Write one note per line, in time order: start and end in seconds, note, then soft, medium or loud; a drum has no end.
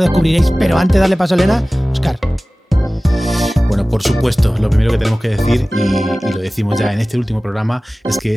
0.05 0.32 G1 medium
0.05 0.21 G3 medium
0.05 0.21 C4 medium
0.05 0.21 D4 medium
0.05 0.21 C5 medium
0.38 0.79 F1 loud
0.38 0.85 G3 medium
0.38 0.85 C4 medium
0.38 0.85 F4 medium
0.38 0.85 C5 loud
0.38 kick loud
0.38 closed hi-hat medium
0.72 closed hi-hat soft
0.89 1.02 F1 loud
0.89 1.03 G3 medium
0.89 1.03 C4 medium
0.89 1.03 F4 medium
0.89 1.03 C5 medium
0.89 kick medium
1.05 snare loud
1.05 closed hi-hat medium
1.38 1.65 C2 loud
1.38 1.54 G3 medium
1.38 1.54 C4 medium
1.38 1.54 F4 medium
1.38 1.54 C5 medium
1.38 snare loud
1.38 closed hi-hat medium
1.72 2.12 C2 loud
1.72 closed hi-hat medium
2.05 closed hi-hat soft
2.23 2.35 F1 medium
2.23 cross-stick loud
2.38 closed hi-hat medium
2.71 2.98 A1 medium
2.71 2.87 G3 medium
2.71 2.87 C4 medium
2.71 2.87 F4 medium
2.71 2.87 C5 medium
2.71 kick medium
2.71 closed hi-hat soft
3.05 3.45 A#1 loud
3.05 3.52 A#3 medium
3.05 3.52 D4 medium
3.05 3.52 F4 medium
3.05 3.52 D5 loud
3.05 kick loud
3.05 closed hi-hat medium
3.05 shaker medium
3.24 shaker medium
3.38 closed hi-hat soft
3.38 shaker soft
3.56 3.95 A#1 loud
3.56 3.70 A#3 medium
3.56 3.70 D4 medium
3.56 3.70 F4 medium
3.56 3.70 D5 medium
3.56 kick medium
3.56 shaker medium
3.71 closed hi-hat medium
3.71 shaker medium
3.90 shaker medium
4.05 4.31 C2 medium
4.05 4.20 A#3 medium
4.05 4.21 D4 medium
4.05 4.21 F4 medium
4.05 4.21 D5 medium
4.05 snare loud
4.05 closed hi-hat medium
4.05 shaker medium
4.23 shaker medium
4.38 4.79 A#1 loud
4.38 kick loud
4.38 closed hi-hat medium
4.38 shaker medium
4.56 shaker soft
4.72 kick medium
4.72 closed hi-hat medium
4.72 shaker medium
4.89 5.02 A#1 medium
4.89 cross-stick loud
4.89 shaker medium
5.05 snare loud
5.05 closed hi-hat medium
5.05 shaker medium
5.23 shaker medium
5.38 5.65 G1 medium
5.38 5.54 A#3 medium
5.38 5.54 D4 medium
5.38 5.54 F4 medium
5.38 5.54 D5 medium
5.38 closed hi-hat soft
5.38 shaker medium
5.56 shaker medium
5.71 6.18 G3 medium
5.71 6.19 C4 medium
5.71 6.19 F4 medium
5.71 6.19 C5 loud
6.22 6.36 G3 medium
6.22 6.36 C4 medium
6.22 6.36 F4 medium
6.22 6.36 C5 medium
6.71 6.87 G3 medium
6.71 6.87 C4 medium
6.71 6.87 F4 medium
6.71 6.87 C5 medium
8.05 8.19 G3 medium
8.05 8.19 C4 medium
8.05 8.19 F4 medium
8.05 8.19 C5 medium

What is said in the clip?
descubriréis, pero antes de darle paso a Elena, Oscar, bueno, por supuesto, lo primero que tenemos que decir, y, lo decimos ya en este último programa, es que